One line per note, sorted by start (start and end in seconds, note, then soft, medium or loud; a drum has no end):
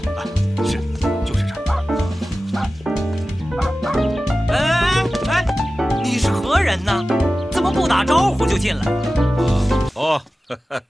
0.03 0.35 E2 medium
0.03 0.55 D5 medium
0.03 ride medium
0.24 snare soft
0.35 0.67 G2 medium
0.35 hi-hat pedal medium
0.35 ride medium
0.57 0.68 A#3 medium
0.57 0.68 D4 medium
0.57 0.68 F4 medium
0.57 0.68 A4 medium
0.57 0.99 A#4 medium
0.57 ride soft
0.69 1.00 D2 medium
0.69 ride medium
1.01 1.33 F2 medium
1.01 1.35 A#3 medium
1.01 1.35 D4 medium
1.01 1.35 F4 medium
1.01 1.35 A4 medium
1.01 1.53 E5 medium
1.01 hi-hat pedal medium
1.01 ride medium
1.22 kick medium
1.33 1.53 G2 medium
1.33 ride medium
1.54 1.97 D5 medium
1.54 muted upright bass stroke soft
1.54 ride soft
1.66 1.98 D2 medium
1.66 hi-hat pedal medium
1.66 ride medium
1.89 1.99 A3 medium
1.89 1.99 D4 medium
1.89 1.99 D#4 medium
1.89 1.99 A4 medium
1.99 2.30 F2 medium
1.99 ride medium
2.10 snare soft
2.21 snare soft
2.31 2.62 G2 medium
2.31 hi-hat pedal medium
2.31 ride medium
2.53 snare medium
2.63 2.95 D#2 medium
2.63 ride medium
2.86 3.27 A3 medium
2.86 3.28 D4 medium
2.86 3.28 D#4 medium
2.86 3.28 G4 medium
2.96 3.28 F2 medium
2.96 hi-hat pedal medium
2.96 ride medium
3.18 ride soft
3.28 3.39 F#2 medium
3.28 ride medium
3.39 3.50 D#2 medium
3.50 3.60 C2 medium
3.50 3.62 B4 medium
3.61 3.93 D#2 medium
3.61 3.83 C5 medium
3.61 hi-hat pedal medium
3.61 ride medium
3.82 3.95 D5 medium
3.82 snare soft
3.93 4.13 C2 medium
3.93 4.13 A3 medium
3.93 4.13 C4 medium
3.93 4.14 D#4 medium
3.93 4.14 G#4 medium
3.93 ride medium
3.97 4.16 D#5 loud
4.15 4.28 D5 medium
4.15 muted upright bass stroke soft
4.27 4.59 A1 medium
4.27 4.49 F5 medium
4.27 hi-hat pedal medium
4.27 ride medium
4.48 4.60 D#5 medium
4.48 kick medium
4.48 ride soft
4.59 4.70 C2 medium
4.59 ride medium
4.63 4.82 E5 medium
4.70 4.80 A#1 medium
4.80 4.91 G1 medium
4.80 4.93 G4 medium
4.92 5.11 A#1 loud
4.92 hi-hat pedal medium
4.92 ride medium
4.96 5.14 A#4 medium
5.03 snare soft
5.12 5.25 D5 medium
5.12 muted upright bass stroke soft
5.12 snare soft
5.24 5.56 A1 medium
5.24 5.46 E5 medium
5.24 ride medium
5.45 5.59 G5 medium
5.45 kick medium
5.56 5.89 D2 medium
5.56 5.79 A5 loud
5.56 hi-hat pedal medium
5.56 ride medium
5.78 6.20 C#4 medium
5.78 6.21 E4 medium
5.78 6.21 G4 medium
5.78 6.21 A4 medium
5.78 5.90 F#5 loud
5.89 6.21 A2 medium
5.89 6.03 G5 medium
5.89 ride medium
6.22 6.42 G2 medium
6.22 6.72 C#4 medium
6.22 6.72 E4 medium
6.22 6.73 G4 medium
6.22 6.73 A4 medium
6.22 hi-hat pedal medium
6.22 ride medium
6.43 muted upright bass stroke soft
6.54 6.87 E2 medium
6.54 ride medium
6.87 7.19 A2 medium
6.87 7.09 F4 medium
6.87 7.09 F5 medium
6.87 hi-hat pedal medium
6.87 ride medium
7.09 7.20 C4 medium
7.09 7.20 E4 medium
7.09 7.20 F4 medium
7.09 7.20 G4 medium
7.09 7.21 A4 medium
7.09 7.21 C#5 medium
7.09 7.21 E5 loud
7.09 ride soft
7.20 7.51 F2 medium
7.20 7.72 D4 medium
7.20 7.53 F4 medium
7.20 7.53 A4 medium
7.20 7.71 D5 medium
7.20 ride medium
7.51 7.63 E2 medium
7.51 7.74 C4 medium
7.51 8.03 E4 medium
7.51 7.74 F4 medium
7.51 7.74 A4 medium
7.51 hi-hat pedal medium
7.51 ride medium
7.63 7.73 D2 medium
7.63 snare soft
7.74 7.84 C2 medium
7.74 8.05 C4 medium
7.74 8.05 F4 medium
7.74 8.05 A4 medium
7.74 8.05 C5 medium
7.74 snare soft
7.74 ride soft
7.85 8.17 D2 medium
7.85 ride medium
8.08 8.19 C4 medium
8.08 8.19 F4 medium
8.08 8.19 A4 medium
8.08 8.19 C5 loud
8.17 8.49 C2 medium
8.17 hi-hat pedal medium
8.17 ride medium
8.39 8.50 B3 medium
8.39 8.50 E4 medium
8.39 8.50 F4 medium
8.39 8.50 A4 medium
8.39 ride soft
8.50 8.82 G1 medium
8.50 ride medium
8.82 9.14 A1 medium
8.82 9.05 D5 medium
8.82 hi-hat pedal medium
8.82 ride medium
8.86 9.05 F4 medium
8.86 9.05 B4 medium
8.86 9.05 F5 medium
9.03 9.17 D#4 medium
9.03 9.17 D#5 medium
9.03 snare soft
9.03 ride soft
9.15 9.47 B1 medium
9.15 9.66 D4 medium
9.15 9.36 A4 medium
9.15 9.66 B4 medium
9.15 9.66 D5 medium
9.15 ride medium
9.37 9.79 B3 medium
9.37 9.79 E4 medium
9.37 9.79 F4 medium
9.37 9.70 A4 medium
9.48 9.80 G1 loud
9.48 hi-hat pedal medium
9.48 ride medium
9.59 snare soft
9.69 9.89 C4 medium
9.69 9.89 G4 medium
9.69 9.89 A4 medium
9.69 9.89 C5 loud
9.69 snare soft
9.69 ride soft
9.80 9.89 C2 medium
9.80 ride medium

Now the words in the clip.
啊，是，就是这儿。啊。哎哎哎，你是何人呢？怎么不打招呼就进来了？啊哦，